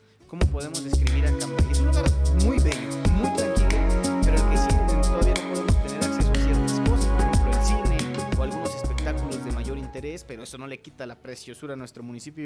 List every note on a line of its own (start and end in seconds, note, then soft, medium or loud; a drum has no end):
0.41 0.53 C#2 loud
0.41 3.05 C#3 medium
0.41 kick loud
0.41 shaker soft
0.47 6.76 C#4 medium
0.61 shaker soft
0.75 shaker medium
0.93 1.32 C#2 medium
0.93 3.05 B4 medium
0.93 shaker soft
0.98 8.33 E4 medium
1.07 finger snap medium
1.07 shaker soft
1.27 shaker soft
1.41 shaker medium
1.54 6.76 D#5 medium
1.59 1.98 C#2 medium
1.59 kick loud
1.59 shaker soft
1.74 shaker soft
1.93 shaker soft
2.06 2.47 C#2 medium
2.06 kick medium
2.06 shaker medium
2.25 shaker soft
2.40 shaker soft
2.57 2.67 C#2 medium
2.57 shaker soft
2.72 finger snap medium
2.72 shaker medium
2.91 shaker soft
3.04 3.17 F#1 loud
3.04 5.68 F#3 medium
3.04 3.22 G#3 medium
3.04 kick loud
3.04 shaker soft
3.20 6.76 G#4 medium
3.20 3.36 G#4 medium
3.20 shaker soft
3.25 5.69 A#4 medium
3.38 3.69 C#5 medium
3.38 shaker medium
3.57 3.96 F#1 loud
3.57 shaker soft
3.70 3.88 E4 medium
3.70 finger snap medium
3.70 shaker soft
3.90 shaker soft
4.04 4.21 C#4 medium
4.04 shaker medium
4.22 4.62 F#1 medium
4.22 shaker soft
4.36 4.53 G#3 medium
4.36 shaker soft
4.55 4.86 G#4 medium
4.55 shaker soft
4.70 5.11 F#1 medium
4.70 kick loud
4.70 shaker medium
4.88 5.02 C#5 medium
4.88 shaker soft
5.03 shaker soft
5.21 5.31 F#1 medium
5.21 shaker soft
5.36 finger snap medium
5.36 shaker medium
5.55 shaker soft
5.68 5.81 G#1 loud
5.68 8.32 G#3 medium
5.68 kick loud
5.68 shaker soft
5.88 shaker soft
6.01 6.19 C#4 loud
6.01 shaker medium
6.12 9.39 F#4 medium
6.20 6.60 G#1 loud
6.20 6.33 G#3 medium
6.20 darbuka dum medium
6.20 shaker soft
6.25 8.32 B4 medium
6.34 6.99 C#4 loud
6.34 finger snap medium
6.34 shaker soft
6.54 darbuka dum medium
6.54 shaker soft
6.68 10.96 C#5 medium
6.68 shaker medium
6.86 7.25 G#1 medium
6.86 kick loud
6.86 darbuka tek medium
6.86 shaker soft
7.00 7.17 G#3 medium
7.00 shaker soft
7.19 7.83 G#4 medium
7.19 darbuka tek medium
7.19 shaker soft
7.33 7.75 G#1 medium
7.33 kick loud
7.33 darbuka ka soft
7.33 shaker medium
7.53 darbuka tek medium
7.53 shaker soft
7.67 shaker soft
7.85 7.94 G#1 medium
7.85 darbuka dum medium
7.85 shaker soft
7.99 8.16 B3 medium
7.99 finger snap medium
7.99 shaker medium
8.18 8.26 G#4 medium
8.18 darbuka ka medium
8.18 shaker soft
8.32 8.45 B1 medium
8.32 10.96 B2 medium
8.32 8.49 G#3 medium
8.32 kick loud
8.32 shaker soft
8.51 10.96 B3 medium
8.51 8.64 G#4 loud
8.51 10.96 A#4 medium
8.51 shaker soft
8.60 10.96 D#4 medium
8.65 8.97 C#5 medium
8.65 shaker medium
8.84 9.23 B1 loud
8.84 darbuka dum medium
8.84 shaker soft
8.98 9.16 D#4 medium
8.98 finger snap medium
8.98 shaker soft
9.16 darbuka dum medium
9.16 shaker soft
9.31 9.49 C#4 medium
9.31 shaker medium
9.50 9.89 B1 medium
9.50 darbuka ka soft
9.50 darbuka tek medium
9.50 shaker soft
9.64 9.81 G#3 medium
9.64 shaker soft
9.82 10.14 G#4 medium
9.82 darbuka ka soft
9.82 darbuka tek medium
9.82 shaker soft
9.97 10.39 B1 medium
9.97 kick loud
9.97 shaker medium
10.15 10.30 C#5 medium
10.15 darbuka dum medium
10.15 shaker soft
10.31 shaker soft
10.49 10.58 B1 medium
10.49 shaker soft
10.63 finger snap medium
10.63 darbuka ka medium
10.63 shaker medium
10.82 shaker soft